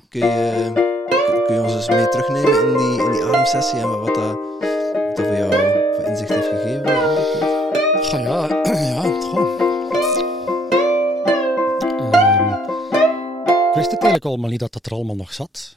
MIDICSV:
0, 0, Header, 1, 3, 480
1, 0, Start_track
1, 0, Key_signature, -2, "major"
1, 0, Tempo, 552486
1, 186, Time_signature, 4, 2, 24, 8
1, 12295, End_track
2, 0, Start_track
2, 0, Title_t, "Resonator guitar played with a steel bar"
2, 0, Program_c, 0, 25
2, 968, Note_on_c, 0, 74, 81
2, 1658, Note_off_c, 0, 74, 0
2, 1663, Note_on_c, 0, 72, 71
2, 2136, Note_off_c, 0, 72, 0
2, 2141, Note_on_c, 0, 70, 82
2, 2663, Note_off_c, 0, 70, 0
2, 2663, Note_on_c, 0, 69, 82
2, 2898, Note_on_c, 0, 77, 92
2, 2899, Note_off_c, 0, 69, 0
2, 3325, Note_off_c, 0, 77, 0
2, 4795, Note_on_c, 0, 74, 90
2, 5481, Note_off_c, 0, 74, 0
2, 5484, Note_on_c, 0, 72, 73
2, 5966, Note_off_c, 0, 72, 0
2, 5973, Note_on_c, 0, 70, 79
2, 6731, Note_on_c, 0, 75, 89
2, 6735, Note_off_c, 0, 70, 0
2, 7162, Note_off_c, 0, 75, 0
2, 8639, Note_on_c, 0, 75, 76
2, 9307, Note_off_c, 0, 75, 0
2, 9311, Note_on_c, 0, 74, 76
2, 9796, Note_on_c, 0, 73, 83
2, 9802, Note_off_c, 0, 74, 0
2, 9944, Note_off_c, 0, 73, 0
2, 9944, Note_on_c, 0, 72, 83
2, 10543, Note_on_c, 0, 79, 98
2, 10569, Note_off_c, 0, 72, 0
2, 10891, Note_off_c, 0, 79, 0
2, 10891, Note_on_c, 0, 77, 98
2, 10989, Note_off_c, 0, 77, 0
2, 11245, Note_on_c, 0, 76, 87
2, 11711, Note_off_c, 0, 76, 0
2, 11714, Note_on_c, 0, 77, 99
2, 12202, Note_off_c, 0, 77, 0
2, 12205, Note_on_c, 0, 75, 91
2, 12295, Note_off_c, 0, 75, 0
2, 12295, End_track
3, 0, Start_track
3, 0, Title_t, "Ukulele"
3, 0, Program_c, 1, 24
3, 185, Note_on_c, 1, 74, 80
3, 187, Note_on_c, 1, 70, 81
3, 192, Note_on_c, 1, 65, 74
3, 198, Note_on_c, 1, 77, 93
3, 449, Note_off_c, 1, 77, 0
3, 459, Note_off_c, 1, 70, 0
3, 459, Note_on_c, 1, 77, 56
3, 461, Note_off_c, 1, 74, 0
3, 464, Note_off_c, 1, 65, 0
3, 469, Note_on_c, 1, 70, 49
3, 477, Note_on_c, 1, 65, 45
3, 656, Note_off_c, 1, 65, 0
3, 658, Note_on_c, 1, 74, 86
3, 659, Note_off_c, 1, 70, 0
3, 664, Note_off_c, 1, 77, 0
3, 666, Note_on_c, 1, 65, 83
3, 669, Note_on_c, 1, 70, 95
3, 677, Note_on_c, 1, 77, 93
3, 927, Note_off_c, 1, 77, 0
3, 936, Note_off_c, 1, 70, 0
3, 937, Note_off_c, 1, 74, 0
3, 937, Note_on_c, 1, 77, 51
3, 938, Note_off_c, 1, 65, 0
3, 946, Note_on_c, 1, 70, 45
3, 949, Note_on_c, 1, 65, 40
3, 1137, Note_off_c, 1, 65, 0
3, 1141, Note_on_c, 1, 74, 51
3, 1143, Note_off_c, 1, 77, 0
3, 1146, Note_off_c, 1, 70, 0
3, 1147, Note_on_c, 1, 65, 58
3, 1156, Note_on_c, 1, 70, 57
3, 1159, Note_on_c, 1, 77, 56
3, 1415, Note_off_c, 1, 77, 0
3, 1418, Note_off_c, 1, 74, 0
3, 1421, Note_off_c, 1, 65, 0
3, 1422, Note_off_c, 1, 70, 0
3, 1425, Note_on_c, 1, 77, 47
3, 1433, Note_on_c, 1, 70, 46
3, 1442, Note_on_c, 1, 65, 44
3, 1626, Note_off_c, 1, 77, 0
3, 1627, Note_off_c, 1, 65, 0
3, 1630, Note_off_c, 1, 70, 0
3, 1631, Note_on_c, 1, 74, 65
3, 1638, Note_on_c, 1, 65, 76
3, 1640, Note_on_c, 1, 70, 76
3, 1645, Note_on_c, 1, 77, 77
3, 2107, Note_off_c, 1, 74, 0
3, 2110, Note_off_c, 1, 65, 0
3, 2110, Note_off_c, 1, 70, 0
3, 2114, Note_off_c, 1, 77, 0
3, 2114, Note_on_c, 1, 67, 65
3, 2115, Note_on_c, 1, 63, 73
3, 2117, Note_on_c, 1, 70, 72
3, 2120, Note_on_c, 1, 72, 81
3, 2377, Note_off_c, 1, 72, 0
3, 2384, Note_off_c, 1, 67, 0
3, 2385, Note_off_c, 1, 63, 0
3, 2385, Note_off_c, 1, 70, 0
3, 2387, Note_on_c, 1, 72, 54
3, 2400, Note_on_c, 1, 70, 44
3, 2407, Note_on_c, 1, 63, 45
3, 2584, Note_off_c, 1, 70, 0
3, 2587, Note_off_c, 1, 63, 0
3, 2587, Note_off_c, 1, 72, 0
3, 2588, Note_on_c, 1, 67, 66
3, 2595, Note_on_c, 1, 70, 79
3, 2597, Note_on_c, 1, 63, 73
3, 2603, Note_on_c, 1, 72, 79
3, 2846, Note_off_c, 1, 72, 0
3, 2857, Note_off_c, 1, 70, 0
3, 2857, Note_on_c, 1, 72, 47
3, 2861, Note_off_c, 1, 67, 0
3, 2862, Note_off_c, 1, 63, 0
3, 2868, Note_on_c, 1, 70, 42
3, 2873, Note_on_c, 1, 63, 40
3, 3059, Note_off_c, 1, 63, 0
3, 3062, Note_off_c, 1, 72, 0
3, 3065, Note_on_c, 1, 67, 49
3, 3067, Note_off_c, 1, 70, 0
3, 3069, Note_on_c, 1, 63, 55
3, 3076, Note_on_c, 1, 70, 55
3, 3085, Note_on_c, 1, 72, 56
3, 3322, Note_off_c, 1, 72, 0
3, 3332, Note_on_c, 1, 72, 49
3, 3336, Note_off_c, 1, 70, 0
3, 3339, Note_off_c, 1, 67, 0
3, 3341, Note_off_c, 1, 63, 0
3, 3346, Note_on_c, 1, 70, 49
3, 3353, Note_on_c, 1, 63, 45
3, 3527, Note_off_c, 1, 63, 0
3, 3530, Note_off_c, 1, 72, 0
3, 3533, Note_off_c, 1, 70, 0
3, 3534, Note_on_c, 1, 67, 85
3, 3537, Note_on_c, 1, 63, 80
3, 3540, Note_on_c, 1, 72, 81
3, 3543, Note_on_c, 1, 70, 78
3, 4001, Note_off_c, 1, 70, 0
3, 4004, Note_on_c, 1, 70, 75
3, 4011, Note_off_c, 1, 63, 0
3, 4014, Note_off_c, 1, 67, 0
3, 4015, Note_on_c, 1, 63, 79
3, 4017, Note_off_c, 1, 72, 0
3, 4017, Note_on_c, 1, 68, 80
3, 4021, Note_on_c, 1, 75, 91
3, 4286, Note_off_c, 1, 75, 0
3, 4288, Note_off_c, 1, 70, 0
3, 4292, Note_off_c, 1, 68, 0
3, 4294, Note_off_c, 1, 63, 0
3, 4296, Note_on_c, 1, 75, 54
3, 4303, Note_on_c, 1, 68, 54
3, 4314, Note_on_c, 1, 63, 46
3, 4489, Note_off_c, 1, 63, 0
3, 4493, Note_off_c, 1, 68, 0
3, 4493, Note_on_c, 1, 70, 88
3, 4496, Note_off_c, 1, 75, 0
3, 4499, Note_on_c, 1, 63, 82
3, 4504, Note_on_c, 1, 68, 92
3, 4506, Note_on_c, 1, 75, 89
3, 4763, Note_off_c, 1, 75, 0
3, 4771, Note_off_c, 1, 68, 0
3, 4773, Note_off_c, 1, 70, 0
3, 4774, Note_on_c, 1, 75, 52
3, 4776, Note_off_c, 1, 63, 0
3, 4781, Note_on_c, 1, 68, 45
3, 4786, Note_on_c, 1, 63, 41
3, 4980, Note_off_c, 1, 75, 0
3, 4981, Note_on_c, 1, 70, 50
3, 4983, Note_off_c, 1, 63, 0
3, 4983, Note_off_c, 1, 68, 0
3, 4994, Note_on_c, 1, 63, 50
3, 4997, Note_on_c, 1, 68, 53
3, 5002, Note_on_c, 1, 75, 55
3, 5236, Note_off_c, 1, 75, 0
3, 5247, Note_on_c, 1, 75, 49
3, 5255, Note_off_c, 1, 68, 0
3, 5256, Note_off_c, 1, 63, 0
3, 5257, Note_off_c, 1, 70, 0
3, 5266, Note_on_c, 1, 63, 40
3, 5266, Note_on_c, 1, 68, 45
3, 5456, Note_off_c, 1, 75, 0
3, 5461, Note_off_c, 1, 63, 0
3, 5461, Note_off_c, 1, 68, 0
3, 5466, Note_on_c, 1, 70, 71
3, 5471, Note_on_c, 1, 63, 75
3, 5472, Note_on_c, 1, 68, 73
3, 5481, Note_on_c, 1, 75, 77
3, 5941, Note_off_c, 1, 68, 0
3, 5944, Note_off_c, 1, 70, 0
3, 5944, Note_on_c, 1, 70, 70
3, 5948, Note_off_c, 1, 63, 0
3, 5952, Note_on_c, 1, 63, 72
3, 5957, Note_on_c, 1, 67, 74
3, 5961, Note_off_c, 1, 75, 0
3, 5964, Note_on_c, 1, 75, 73
3, 6214, Note_off_c, 1, 75, 0
3, 6218, Note_off_c, 1, 70, 0
3, 6222, Note_off_c, 1, 63, 0
3, 6225, Note_off_c, 1, 67, 0
3, 6225, Note_on_c, 1, 75, 50
3, 6235, Note_on_c, 1, 63, 39
3, 6235, Note_on_c, 1, 67, 45
3, 6425, Note_off_c, 1, 75, 0
3, 6430, Note_off_c, 1, 63, 0
3, 6430, Note_off_c, 1, 67, 0
3, 6439, Note_on_c, 1, 63, 79
3, 6439, Note_on_c, 1, 70, 72
3, 6441, Note_on_c, 1, 67, 79
3, 6449, Note_on_c, 1, 75, 81
3, 6695, Note_off_c, 1, 75, 0
3, 6702, Note_off_c, 1, 67, 0
3, 6705, Note_on_c, 1, 75, 49
3, 6706, Note_off_c, 1, 63, 0
3, 6706, Note_off_c, 1, 70, 0
3, 6713, Note_on_c, 1, 67, 42
3, 6719, Note_on_c, 1, 63, 40
3, 6890, Note_off_c, 1, 67, 0
3, 6891, Note_off_c, 1, 63, 0
3, 6894, Note_on_c, 1, 70, 53
3, 6901, Note_on_c, 1, 63, 49
3, 6902, Note_off_c, 1, 75, 0
3, 6907, Note_on_c, 1, 67, 55
3, 6912, Note_on_c, 1, 75, 50
3, 7166, Note_off_c, 1, 75, 0
3, 7173, Note_off_c, 1, 70, 0
3, 7176, Note_off_c, 1, 67, 0
3, 7176, Note_on_c, 1, 75, 49
3, 7177, Note_off_c, 1, 63, 0
3, 7186, Note_on_c, 1, 67, 48
3, 7194, Note_on_c, 1, 63, 38
3, 7372, Note_off_c, 1, 63, 0
3, 7377, Note_off_c, 1, 67, 0
3, 7380, Note_on_c, 1, 70, 78
3, 7381, Note_off_c, 1, 75, 0
3, 7382, Note_on_c, 1, 63, 81
3, 7391, Note_on_c, 1, 67, 78
3, 7394, Note_on_c, 1, 75, 83
3, 7842, Note_off_c, 1, 67, 0
3, 7845, Note_off_c, 1, 70, 0
3, 7845, Note_on_c, 1, 70, 69
3, 7847, Note_off_c, 1, 63, 0
3, 7850, Note_on_c, 1, 60, 79
3, 7853, Note_on_c, 1, 65, 82
3, 7854, Note_off_c, 1, 75, 0
3, 7857, Note_on_c, 1, 72, 82
3, 8124, Note_off_c, 1, 72, 0
3, 8129, Note_off_c, 1, 70, 0
3, 8132, Note_off_c, 1, 60, 0
3, 8133, Note_off_c, 1, 65, 0
3, 8134, Note_on_c, 1, 72, 60
3, 8142, Note_on_c, 1, 65, 55
3, 8152, Note_on_c, 1, 60, 49
3, 8325, Note_off_c, 1, 60, 0
3, 8328, Note_off_c, 1, 65, 0
3, 8332, Note_on_c, 1, 70, 84
3, 8335, Note_off_c, 1, 72, 0
3, 8336, Note_on_c, 1, 60, 82
3, 8338, Note_on_c, 1, 65, 82
3, 8346, Note_on_c, 1, 72, 85
3, 8594, Note_off_c, 1, 72, 0
3, 8605, Note_on_c, 1, 72, 46
3, 8606, Note_off_c, 1, 65, 0
3, 8613, Note_off_c, 1, 70, 0
3, 8615, Note_off_c, 1, 60, 0
3, 8616, Note_on_c, 1, 65, 44
3, 8624, Note_on_c, 1, 60, 45
3, 8809, Note_off_c, 1, 60, 0
3, 8813, Note_on_c, 1, 70, 49
3, 8816, Note_off_c, 1, 65, 0
3, 8816, Note_off_c, 1, 72, 0
3, 8819, Note_on_c, 1, 60, 50
3, 8826, Note_on_c, 1, 65, 55
3, 8829, Note_on_c, 1, 72, 56
3, 9089, Note_off_c, 1, 72, 0
3, 9093, Note_off_c, 1, 70, 0
3, 9097, Note_off_c, 1, 60, 0
3, 9098, Note_off_c, 1, 65, 0
3, 9099, Note_on_c, 1, 72, 50
3, 9108, Note_on_c, 1, 65, 42
3, 9113, Note_on_c, 1, 60, 38
3, 9300, Note_off_c, 1, 65, 0
3, 9303, Note_off_c, 1, 72, 0
3, 9304, Note_off_c, 1, 60, 0
3, 9310, Note_on_c, 1, 70, 69
3, 9311, Note_on_c, 1, 65, 65
3, 9314, Note_on_c, 1, 60, 71
3, 9319, Note_on_c, 1, 72, 70
3, 9772, Note_off_c, 1, 70, 0
3, 9776, Note_on_c, 1, 67, 65
3, 9777, Note_off_c, 1, 60, 0
3, 9780, Note_on_c, 1, 60, 75
3, 9785, Note_off_c, 1, 72, 0
3, 9787, Note_off_c, 1, 65, 0
3, 9789, Note_on_c, 1, 72, 72
3, 9793, Note_on_c, 1, 64, 71
3, 10044, Note_off_c, 1, 72, 0
3, 10051, Note_off_c, 1, 64, 0
3, 10054, Note_on_c, 1, 72, 49
3, 10056, Note_off_c, 1, 67, 0
3, 10058, Note_off_c, 1, 60, 0
3, 10061, Note_on_c, 1, 64, 49
3, 10074, Note_on_c, 1, 60, 46
3, 10255, Note_off_c, 1, 60, 0
3, 10261, Note_off_c, 1, 72, 0
3, 10263, Note_off_c, 1, 64, 0
3, 10263, Note_on_c, 1, 67, 71
3, 10266, Note_on_c, 1, 60, 75
3, 10271, Note_on_c, 1, 72, 77
3, 10273, Note_on_c, 1, 64, 76
3, 10518, Note_off_c, 1, 72, 0
3, 10525, Note_off_c, 1, 64, 0
3, 10529, Note_on_c, 1, 72, 49
3, 10536, Note_off_c, 1, 60, 0
3, 10536, Note_on_c, 1, 64, 51
3, 10539, Note_off_c, 1, 67, 0
3, 10546, Note_on_c, 1, 60, 42
3, 10739, Note_off_c, 1, 72, 0
3, 10742, Note_off_c, 1, 64, 0
3, 10744, Note_off_c, 1, 60, 0
3, 10745, Note_on_c, 1, 67, 55
3, 10755, Note_on_c, 1, 60, 53
3, 10761, Note_on_c, 1, 64, 55
3, 10767, Note_on_c, 1, 72, 56
3, 11009, Note_off_c, 1, 72, 0
3, 11014, Note_off_c, 1, 64, 0
3, 11020, Note_on_c, 1, 72, 55
3, 11021, Note_off_c, 1, 67, 0
3, 11025, Note_on_c, 1, 64, 41
3, 11026, Note_off_c, 1, 60, 0
3, 11035, Note_on_c, 1, 60, 44
3, 11217, Note_off_c, 1, 60, 0
3, 11223, Note_on_c, 1, 67, 73
3, 11224, Note_off_c, 1, 64, 0
3, 11225, Note_off_c, 1, 72, 0
3, 11227, Note_on_c, 1, 60, 72
3, 11234, Note_on_c, 1, 64, 72
3, 11234, Note_on_c, 1, 72, 80
3, 11689, Note_off_c, 1, 67, 0
3, 11693, Note_on_c, 1, 67, 71
3, 11695, Note_off_c, 1, 60, 0
3, 11698, Note_on_c, 1, 65, 73
3, 11702, Note_off_c, 1, 64, 0
3, 11705, Note_on_c, 1, 69, 76
3, 11706, Note_off_c, 1, 72, 0
3, 11709, Note_on_c, 1, 72, 75
3, 11962, Note_off_c, 1, 72, 0
3, 11969, Note_off_c, 1, 67, 0
3, 11971, Note_off_c, 1, 69, 0
3, 11972, Note_on_c, 1, 72, 56
3, 11978, Note_off_c, 1, 65, 0
3, 11982, Note_on_c, 1, 69, 46
3, 11989, Note_on_c, 1, 65, 46
3, 12165, Note_off_c, 1, 65, 0
3, 12166, Note_off_c, 1, 69, 0
3, 12169, Note_off_c, 1, 72, 0
3, 12172, Note_on_c, 1, 67, 72
3, 12175, Note_on_c, 1, 65, 76
3, 12176, Note_on_c, 1, 69, 86
3, 12182, Note_on_c, 1, 72, 77
3, 12295, Note_off_c, 1, 65, 0
3, 12295, Note_off_c, 1, 67, 0
3, 12295, Note_off_c, 1, 69, 0
3, 12295, Note_off_c, 1, 72, 0
3, 12295, End_track
0, 0, End_of_file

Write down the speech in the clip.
kun, je, kun- kun je ons eens mee terugnemen in die, in die ademsessie en wat dat, wat dat voor jou voor inzicht heeft gegeven voor je innerlijk kind? Goh, ja, ja, goh. Ehm, ik wist het eigenlijk allemaal niet dat dat er allemaal nog zat.